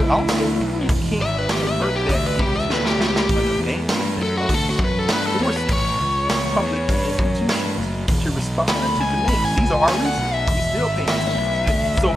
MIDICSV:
0, 0, Header, 1, 4, 480
1, 0, Start_track
1, 0, Tempo, 598802
1, 725, Time_signature, 4, 2, 24, 8
1, 9740, End_track
2, 0, Start_track
2, 0, Title_t, "Lead electric guitar"
2, 0, Program_c, 0, 29
2, 0, Note_on_c, 0, 64, 83
2, 691, Note_off_c, 0, 64, 0
2, 977, Note_on_c, 0, 76, 99
2, 1088, Note_off_c, 0, 76, 0
2, 1110, Note_on_c, 0, 71, 68
2, 1212, Note_on_c, 0, 67, 83
2, 1215, Note_off_c, 0, 71, 0
2, 1325, Note_off_c, 0, 67, 0
2, 1341, Note_on_c, 0, 76, 89
2, 1450, Note_off_c, 0, 76, 0
2, 1458, Note_on_c, 0, 71, 84
2, 1568, Note_off_c, 0, 71, 0
2, 1568, Note_on_c, 0, 67, 86
2, 1683, Note_off_c, 0, 67, 0
2, 1694, Note_on_c, 0, 76, 99
2, 1806, Note_off_c, 0, 76, 0
2, 1815, Note_on_c, 0, 71, 82
2, 1927, Note_off_c, 0, 71, 0
2, 1938, Note_on_c, 0, 67, 80
2, 2048, Note_off_c, 0, 67, 0
2, 2048, Note_on_c, 0, 76, 93
2, 2163, Note_off_c, 0, 76, 0
2, 2194, Note_on_c, 0, 71, 73
2, 2287, Note_on_c, 0, 67, 88
2, 2296, Note_off_c, 0, 71, 0
2, 2403, Note_off_c, 0, 67, 0
2, 2421, Note_on_c, 0, 67, 102
2, 2879, Note_off_c, 0, 67, 0
2, 3387, Note_on_c, 0, 69, 107
2, 3493, Note_off_c, 0, 69, 0
2, 3508, Note_on_c, 0, 66, 82
2, 3641, Note_off_c, 0, 66, 0
2, 3641, Note_on_c, 0, 69, 89
2, 3740, Note_off_c, 0, 69, 0
2, 3768, Note_on_c, 0, 66, 78
2, 3864, Note_off_c, 0, 66, 0
2, 3880, Note_on_c, 0, 71, 80
2, 3998, Note_off_c, 0, 71, 0
2, 3998, Note_on_c, 0, 69, 93
2, 4106, Note_off_c, 0, 69, 0
2, 4106, Note_on_c, 0, 71, 89
2, 4212, Note_off_c, 0, 71, 0
2, 4222, Note_on_c, 0, 69, 85
2, 4330, Note_off_c, 0, 69, 0
2, 4355, Note_on_c, 0, 73, 85
2, 4457, Note_off_c, 0, 73, 0
2, 4467, Note_on_c, 0, 71, 81
2, 4583, Note_off_c, 0, 71, 0
2, 4583, Note_on_c, 0, 73, 98
2, 5982, Note_off_c, 0, 73, 0
2, 6965, Note_on_c, 0, 83, 99
2, 7198, Note_off_c, 0, 83, 0
2, 7220, Note_on_c, 0, 80, 92
2, 7444, Note_off_c, 0, 80, 0
2, 7447, Note_on_c, 0, 83, 91
2, 7563, Note_off_c, 0, 83, 0
2, 7575, Note_on_c, 0, 80, 82
2, 8037, Note_off_c, 0, 80, 0
2, 8061, Note_on_c, 0, 78, 98
2, 8287, Note_off_c, 0, 78, 0
2, 8287, Note_on_c, 0, 76, 91
2, 8870, Note_off_c, 0, 76, 0
2, 8900, Note_on_c, 0, 76, 96
2, 9740, Note_off_c, 0, 76, 0
2, 9740, End_track
3, 0, Start_track
3, 0, Title_t, "Picked electric bass"
3, 0, Program_c, 1, 34
3, 0, Note_on_c, 1, 37, 84
3, 214, Note_off_c, 1, 37, 0
3, 244, Note_on_c, 1, 38, 77
3, 461, Note_off_c, 1, 38, 0
3, 486, Note_on_c, 1, 35, 89
3, 701, Note_off_c, 1, 35, 0
3, 716, Note_on_c, 1, 28, 86
3, 936, Note_off_c, 1, 28, 0
3, 964, Note_on_c, 1, 32, 86
3, 1181, Note_off_c, 1, 32, 0
3, 1199, Note_on_c, 1, 32, 83
3, 1418, Note_off_c, 1, 32, 0
3, 1441, Note_on_c, 1, 35, 88
3, 1659, Note_off_c, 1, 35, 0
3, 1675, Note_on_c, 1, 38, 94
3, 1896, Note_off_c, 1, 38, 0
3, 1917, Note_on_c, 1, 37, 84
3, 2137, Note_off_c, 1, 37, 0
3, 2158, Note_on_c, 1, 38, 80
3, 2377, Note_off_c, 1, 38, 0
3, 2393, Note_on_c, 1, 37, 89
3, 2615, Note_off_c, 1, 37, 0
3, 2639, Note_on_c, 1, 33, 81
3, 2858, Note_off_c, 1, 33, 0
3, 2870, Note_on_c, 1, 40, 83
3, 3093, Note_off_c, 1, 40, 0
3, 3118, Note_on_c, 1, 43, 80
3, 3337, Note_off_c, 1, 43, 0
3, 3347, Note_on_c, 1, 42, 83
3, 3571, Note_off_c, 1, 42, 0
3, 3603, Note_on_c, 1, 38, 88
3, 3820, Note_off_c, 1, 38, 0
3, 3839, Note_on_c, 1, 42, 79
3, 4058, Note_off_c, 1, 42, 0
3, 4087, Note_on_c, 1, 43, 86
3, 4302, Note_off_c, 1, 43, 0
3, 4324, Note_on_c, 1, 40, 87
3, 4541, Note_off_c, 1, 40, 0
3, 4563, Note_on_c, 1, 33, 93
3, 4780, Note_off_c, 1, 33, 0
3, 4809, Note_on_c, 1, 37, 86
3, 5023, Note_off_c, 1, 37, 0
3, 5047, Note_on_c, 1, 37, 82
3, 5262, Note_off_c, 1, 37, 0
3, 5284, Note_on_c, 1, 40, 91
3, 5500, Note_off_c, 1, 40, 0
3, 5521, Note_on_c, 1, 43, 94
3, 5739, Note_off_c, 1, 43, 0
3, 5760, Note_on_c, 1, 42, 86
3, 5978, Note_off_c, 1, 42, 0
3, 6001, Note_on_c, 1, 43, 88
3, 6219, Note_off_c, 1, 43, 0
3, 6236, Note_on_c, 1, 30, 96
3, 6456, Note_off_c, 1, 30, 0
3, 6474, Note_on_c, 1, 28, 84
3, 6695, Note_off_c, 1, 28, 0
3, 6715, Note_on_c, 1, 35, 98
3, 6936, Note_off_c, 1, 35, 0
3, 6961, Note_on_c, 1, 38, 78
3, 7179, Note_off_c, 1, 38, 0
3, 7197, Note_on_c, 1, 37, 100
3, 7417, Note_off_c, 1, 37, 0
3, 7441, Note_on_c, 1, 33, 83
3, 7659, Note_off_c, 1, 33, 0
3, 7673, Note_on_c, 1, 37, 83
3, 7895, Note_off_c, 1, 37, 0
3, 7917, Note_on_c, 1, 38, 89
3, 8137, Note_off_c, 1, 38, 0
3, 8160, Note_on_c, 1, 35, 92
3, 8379, Note_off_c, 1, 35, 0
3, 8397, Note_on_c, 1, 28, 89
3, 8618, Note_off_c, 1, 28, 0
3, 8635, Note_on_c, 1, 32, 93
3, 8857, Note_off_c, 1, 32, 0
3, 8870, Note_on_c, 1, 32, 79
3, 9094, Note_off_c, 1, 32, 0
3, 9118, Note_on_c, 1, 35, 95
3, 9339, Note_off_c, 1, 35, 0
3, 9356, Note_on_c, 1, 38, 86
3, 9578, Note_off_c, 1, 38, 0
3, 9595, Note_on_c, 1, 37, 77
3, 9740, Note_off_c, 1, 37, 0
3, 9740, End_track
4, 0, Start_track
4, 0, Title_t, "Drums"
4, 227, Note_on_c, 9, 46, 55
4, 231, Note_on_c, 9, 38, 113
4, 308, Note_off_c, 9, 46, 0
4, 311, Note_off_c, 9, 38, 0
4, 712, Note_on_c, 9, 46, 55
4, 714, Note_on_c, 9, 36, 108
4, 793, Note_off_c, 9, 46, 0
4, 795, Note_off_c, 9, 36, 0
4, 1194, Note_on_c, 9, 46, 51
4, 1197, Note_on_c, 9, 38, 105
4, 1274, Note_off_c, 9, 46, 0
4, 1277, Note_off_c, 9, 38, 0
4, 1678, Note_on_c, 9, 36, 78
4, 1679, Note_on_c, 9, 46, 56
4, 1758, Note_off_c, 9, 36, 0
4, 1759, Note_off_c, 9, 46, 0
4, 1919, Note_on_c, 9, 36, 88
4, 1999, Note_off_c, 9, 36, 0
4, 2167, Note_on_c, 9, 38, 64
4, 2247, Note_off_c, 9, 38, 0
4, 2292, Note_on_c, 9, 38, 61
4, 2372, Note_off_c, 9, 38, 0
4, 2410, Note_on_c, 9, 38, 80
4, 2490, Note_off_c, 9, 38, 0
4, 2534, Note_on_c, 9, 38, 95
4, 2615, Note_off_c, 9, 38, 0
4, 2637, Note_on_c, 9, 46, 57
4, 2640, Note_on_c, 9, 36, 102
4, 2718, Note_off_c, 9, 46, 0
4, 2721, Note_off_c, 9, 36, 0
4, 3115, Note_on_c, 9, 46, 59
4, 3118, Note_on_c, 9, 38, 108
4, 3195, Note_off_c, 9, 46, 0
4, 3198, Note_off_c, 9, 38, 0
4, 3600, Note_on_c, 9, 36, 75
4, 3601, Note_on_c, 9, 46, 53
4, 3680, Note_off_c, 9, 36, 0
4, 3681, Note_off_c, 9, 46, 0
4, 3840, Note_on_c, 9, 36, 89
4, 3920, Note_off_c, 9, 36, 0
4, 4075, Note_on_c, 9, 46, 61
4, 4079, Note_on_c, 9, 38, 112
4, 4156, Note_off_c, 9, 46, 0
4, 4159, Note_off_c, 9, 38, 0
4, 4557, Note_on_c, 9, 46, 52
4, 4563, Note_on_c, 9, 36, 102
4, 4637, Note_off_c, 9, 46, 0
4, 4643, Note_off_c, 9, 36, 0
4, 5045, Note_on_c, 9, 46, 53
4, 5048, Note_on_c, 9, 38, 102
4, 5125, Note_off_c, 9, 46, 0
4, 5128, Note_off_c, 9, 38, 0
4, 5522, Note_on_c, 9, 36, 81
4, 5525, Note_on_c, 9, 46, 55
4, 5603, Note_off_c, 9, 36, 0
4, 5605, Note_off_c, 9, 46, 0
4, 5762, Note_on_c, 9, 36, 85
4, 5843, Note_off_c, 9, 36, 0
4, 6002, Note_on_c, 9, 46, 57
4, 6005, Note_on_c, 9, 38, 120
4, 6082, Note_off_c, 9, 46, 0
4, 6085, Note_off_c, 9, 38, 0
4, 6477, Note_on_c, 9, 46, 62
4, 6479, Note_on_c, 9, 36, 101
4, 6557, Note_off_c, 9, 46, 0
4, 6559, Note_off_c, 9, 36, 0
4, 6954, Note_on_c, 9, 46, 53
4, 6957, Note_on_c, 9, 38, 107
4, 7034, Note_off_c, 9, 46, 0
4, 7037, Note_off_c, 9, 38, 0
4, 7437, Note_on_c, 9, 46, 57
4, 7438, Note_on_c, 9, 36, 83
4, 7518, Note_off_c, 9, 46, 0
4, 7519, Note_off_c, 9, 36, 0
4, 7677, Note_on_c, 9, 36, 90
4, 7757, Note_off_c, 9, 36, 0
4, 7916, Note_on_c, 9, 46, 58
4, 7919, Note_on_c, 9, 38, 108
4, 7996, Note_off_c, 9, 46, 0
4, 7999, Note_off_c, 9, 38, 0
4, 8397, Note_on_c, 9, 36, 101
4, 8400, Note_on_c, 9, 46, 59
4, 8477, Note_off_c, 9, 36, 0
4, 8480, Note_off_c, 9, 46, 0
4, 8877, Note_on_c, 9, 46, 53
4, 8880, Note_on_c, 9, 38, 112
4, 8957, Note_off_c, 9, 46, 0
4, 8960, Note_off_c, 9, 38, 0
4, 9356, Note_on_c, 9, 46, 52
4, 9358, Note_on_c, 9, 36, 86
4, 9436, Note_off_c, 9, 46, 0
4, 9439, Note_off_c, 9, 36, 0
4, 9599, Note_on_c, 9, 36, 85
4, 9679, Note_off_c, 9, 36, 0
4, 9740, End_track
0, 0, End_of_file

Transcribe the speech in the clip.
it also you can't convert that into an abandonment of forcing public institutions to respond to demand. These are our resources. We're still paying taxes. So